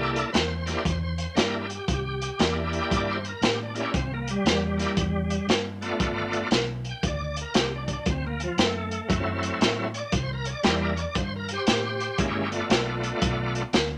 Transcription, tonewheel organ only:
0.00 0.30 A#3 medium
0.00 0.30 D4 medium
0.00 0.30 E4 medium
0.00 0.16 G4 loud
0.00 0.30 A4 medium
0.33 0.36 B4 medium
0.37 1.35 C5 loud
0.66 0.83 A#3 medium
0.66 0.83 D4 medium
0.66 0.83 E4 medium
0.66 0.84 G4 medium
1.35 1.66 A#3 medium
1.35 1.66 D4 medium
1.35 1.67 E4 medium
1.35 1.57 G4 medium
1.41 1.56 A#4 medium
1.58 1.73 G4 medium
1.75 1.90 G4 medium
1.88 1.92 F#4 medium
1.93 2.40 G4 loud
2.39 3.18 A#3 medium
2.39 3.18 D4 medium
2.39 3.18 E4 medium
2.39 3.18 G4 medium
2.78 2.93 G5 loud
2.94 3.10 D5 loud
3.11 3.26 C5 medium
3.28 3.43 A#4 loud
3.44 3.60 G4 medium
3.62 3.74 D4 medium
3.75 3.92 A#3 medium
3.75 3.95 C#4 medium
3.75 3.92 D4 medium
3.75 3.92 E4 medium
3.75 3.93 G4 medium
3.96 4.12 C4 medium
4.14 4.29 A#3 medium
4.30 4.46 G3 medium
4.77 4.95 A#3 medium
4.77 4.95 D4 medium
4.77 4.95 E4 medium
4.77 4.96 G4 medium
5.81 6.48 A3 medium
5.81 6.48 B3 medium
5.81 6.48 D4 medium
5.81 6.49 F4 medium
6.89 7.04 G5 medium
7.07 7.22 D5 loud
7.24 7.39 D5 medium
7.41 7.56 A#4 medium
7.58 7.73 G4 medium
7.76 7.91 D4 medium
7.93 8.08 D4 medium
8.10 8.25 C4 loud
8.27 8.42 A#3 medium
8.44 8.59 F3 medium
8.60 9.08 A3 loud
9.09 9.87 F#3 medium
9.09 9.87 A3 medium
9.09 9.88 C4 medium
9.09 9.88 E4 medium
9.94 9.98 C#5 medium
9.99 10.14 D5 loud
10.16 10.31 C5 loud
10.33 10.48 A#4 medium
10.47 10.50 C#5 medium
10.51 10.66 D5 loud
10.63 10.94 G3 medium
10.63 10.94 A#3 medium
10.63 10.94 D4 medium
10.63 10.95 E4 medium
10.68 10.83 C5 loud
10.84 10.99 A#4 medium
10.96 11.00 C#5 medium
11.01 11.16 D5 loud
11.18 11.34 C5 loud
11.36 11.51 A#4 medium
11.52 12.50 G4 medium
11.52 12.19 C5 loud
12.18 12.48 G#3 medium
12.18 12.49 A#3 medium
12.18 12.49 C#4 medium
12.18 12.49 E4 medium
12.51 13.62 A3 medium
12.51 13.62 B3 medium
12.51 13.63 D4 medium
12.51 13.63 F4 medium

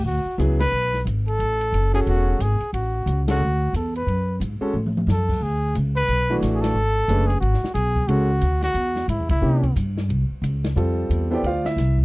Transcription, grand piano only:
0.38 0.57 F#3 medium
0.38 0.58 B3 medium
0.38 0.58 E4 medium
0.38 0.58 G#4 medium
1.93 2.37 C#4 medium
1.93 2.38 F#4 medium
1.93 2.37 G#4 medium
1.93 2.38 A4 medium
3.28 3.39 G#3 medium
3.28 3.39 C#4 medium
3.28 3.39 F#4 medium
3.28 3.39 A4 medium
4.61 4.73 G#3 medium
4.61 4.73 C#4 medium
4.61 4.73 F#4 medium
4.61 4.73 A4 medium
6.30 6.73 E3 medium
6.30 6.73 A3 medium
6.30 6.73 D4 medium
6.30 6.73 F#4 medium
7.09 7.27 A3 medium
7.09 7.27 D4 medium
7.09 7.27 G#4 medium
7.09 7.27 B4 medium
8.09 8.27 G#3 medium
8.09 8.27 C#4 medium
8.09 8.27 F#4 soft
8.09 8.28 A4 medium
9.41 9.61 A#3 medium
9.41 9.61 C#4 medium
9.41 9.61 E4 soft
9.41 9.61 G4 medium
10.76 11.26 G3 medium
10.76 11.27 C4 medium
10.76 11.27 F4 medium
10.76 11.27 A4 medium
11.31 11.42 B3 medium
11.31 11.42 E4 medium
11.31 11.45 G4 medium
11.31 11.42 A4 medium
11.31 11.42 C5 medium
11.31 11.45 D5 medium
11.31 11.45 G5 medium
11.46 11.65 F4 medium
11.46 11.65 C5 medium
11.46 11.66 D5 medium
11.46 11.65 F5 medium
11.66 11.97 E4 medium
11.66 11.96 E5 medium

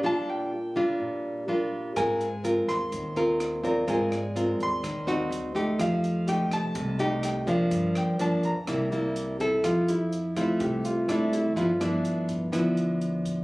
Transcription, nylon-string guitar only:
0.03 0.97 A#2 medium
0.03 0.51 G3 soft
0.03 0.51 D4 medium
0.03 0.52 F4 medium
0.76 1.44 G3 medium
0.76 1.44 D4 medium
0.76 1.44 F4 medium
1.00 1.93 A#2 soft
1.48 1.94 G3 soft
1.48 1.94 D4 soft
1.48 1.94 F4 medium
1.96 2.90 G#3 medium
1.96 2.27 C4 soft
1.96 2.27 F4 medium
1.96 2.27 A#4 medium
2.44 3.12 C4 medium
2.44 3.12 F4 medium
2.44 3.12 A#4 medium
2.92 3.85 D#3 medium
3.16 3.60 C4 medium
3.16 3.60 F4 medium
3.16 3.61 A#4 medium
3.64 3.84 C4 medium
3.64 3.84 F4 medium
3.64 3.84 A#4 medium
3.87 4.81 G#3 medium
3.87 4.18 C4 medium
3.87 4.19 F4 medium
3.87 4.19 A#4 medium
4.36 4.83 C4 medium
4.36 4.84 F4 soft
4.36 4.84 A#4 medium
4.83 5.29 D#3 medium
5.07 5.51 C4 medium
5.07 5.52 D#4 medium
5.07 5.52 F#4 medium
5.55 6.23 A3 medium
5.55 6.24 D#4 medium
5.55 6.24 G4 medium
5.79 6.73 F3 medium
6.27 6.96 A3 soft
6.27 6.96 D#4 soft
6.27 6.96 G4 medium
6.76 7.69 C3 soft
6.99 7.44 A3 medium
6.99 7.44 D#4 medium
6.99 7.44 G4 medium
7.47 8.16 F3 medium
7.47 8.16 A#3 medium
7.47 8.16 D4 medium
7.71 8.65 G2 medium
8.19 8.52 F3 soft
8.19 8.52 A#3 medium
8.19 8.52 D4 medium
8.68 9.62 C3 soft
8.68 8.88 G3 medium
8.68 8.88 A#3 medium
8.68 8.88 E4 medium
8.92 9.36 G3 medium
8.92 9.36 A#3 medium
8.92 9.37 E4 medium
9.40 10.08 C4 medium
9.40 10.09 E4 medium
9.40 10.09 A4 medium
9.64 10.58 F3 soft
10.37 11.05 A3 medium
10.37 11.05 C4 medium
10.37 11.05 E4 medium
10.60 11.54 C3 medium
11.08 11.53 A3 medium
11.08 11.53 C4 medium
11.08 11.53 E4 medium
11.56 12.50 G2 medium
11.56 11.70 F3 medium
11.56 11.71 B3 soft
11.56 11.71 E4 medium
11.80 12.49 F3 medium
11.80 12.49 B3 medium
11.80 12.49 E4 medium
12.52 13.43 D3 soft
12.52 13.43 F3 medium
12.52 13.43 B3 medium
12.52 13.43 E4 medium

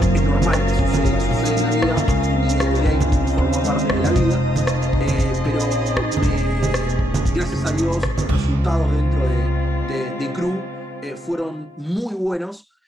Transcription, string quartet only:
0.00 2.08 F#3 medium
0.00 2.92 A#4 medium
0.00 0.85 C5 medium
0.00 4.99 F5 medium
2.08 4.15 C#3 medium
2.52 4.99 C5 medium
4.15 6.22 F3 medium
4.46 8.29 G#4 medium
4.58 7.06 D#5 medium
4.66 6.23 C4 medium
6.22 8.29 A3 medium
6.69 8.29 C#4 medium
8.29 11.30 C#3 medium
8.38 11.38 G#3 medium
8.46 11.46 C4 medium
8.53 11.53 F4 medium

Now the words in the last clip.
es normal que suceda, sucede en la vida y el gaming forma parte de la vida. Eh, pero me, gracias a Dios los resultados dentro de, de, Crew eh, fueron muy buenos